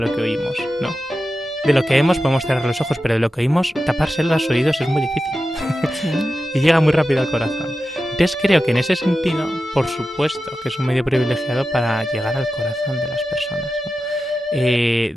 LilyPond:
<<
  \new Staff \with { instrumentName = "Lead electric guitar" } { \time 7/8 \key d \dorian \tempo 4 = 114 b'4 b'8 c''8 d''4 e''8 | f''2 r4. | d''8 c''4 e''8 g''4 f''8 | e''8 d''8 c''4 b'4 c''8~ |
c''4 d''4 b'8 c''8 b'8 | a'2. r8 | d''2.~ d''8~ | d''2.~ d''8 | }
  \new Staff \with { instrumentName = "Felt piano" } { \time 7/8 \key d \dorian d'4 f'4 g'4 e'8 | e4 f'4 a'4 f'8 | d'4 e'4 g'4 e'8 | c'4 d'4 f'4 d'8 |
d'4 f'4 g'4 e'8 | e'4 f'4 a'4 f'8 | <d' f' a' d''>2.~ <d' f' a' d''>8~ | <d' f' a' d''>2.~ <d' f' a' d''>8 | }
>>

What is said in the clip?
lo que oímos, ¿no? De lo que vemos podemos cerrar los ojos, pero de lo que oímos taparse los oídos es muy difícil. y llega muy rápido al corazón. Entonces creo que en ese sentido, por supuesto, que es un medio privilegiado para llegar al corazón de las personas, ¿no? Eh,